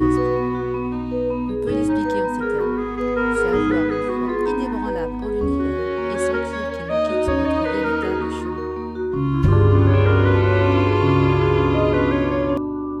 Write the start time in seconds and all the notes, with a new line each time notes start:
Already playing: B1 B3 F#4
0.17 B4
0.36 B3
0.55 F#4
0.74 B3
0.92 D#4
1.11 B4
1.31 B3
1.49 G#4
1.67 G#1 C#4 D#4
1.86 D#4
2.04 B3 B4
2.24 B3
2.40 G#4 A#4
2.59 B3 F#4
2.77 G#4
2.97 G#4 B4
3.16 B3 A#4
3.34 G#4 A#4
3.52 G#1 D#4 G#4
3.71 B4
3.90 G#4 B4
4.09 B3 F#4
4.27 F4 G#4
4.46 B3 D#4
4.65 D#4
4.86 B4
5.04 B3
5.22 G#4
5.41 D#2 C#4
5.59 F#4
5.78 A#4
5.98 A#3
6.15 F#4 C#5
6.33 A#3 A#4
6.53 C#5
6.71 A#4 C#5
6.89 A#3 D#4 D#5
7.08 F#4 D#5
7.27 D#2 C#4 C#5
7.46 D#5
7.65 A#4 B4
7.84 A#3 A#4
8.02 F#4 G#4
8.20 A#3 F#4
8.40 F#4
8.58 A#4
8.76 A#3
8.95 F#4
9.14 C#2 C#4 F4
9.33 F4
9.51 G#4
9.70 C#4
9.87 G#4 C#5
10.05 C#4 A#4
10.25 B4
10.43 B4 C#5
10.63 C#4
10.82 G#4
11.00 C#2 C#4
11.21 G#4
11.38 G#4
11.57 C#4
11.75 G#4 D#5
11.93 C#4 B4
12.11 C#5
12.31 C#5
12.49 C#4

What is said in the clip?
d'esprit. On peut l'expliquer en ces termes c'est avoir une foi inébranlable en l'univers et sentir qu'il nous guide sur notre véritable chemin.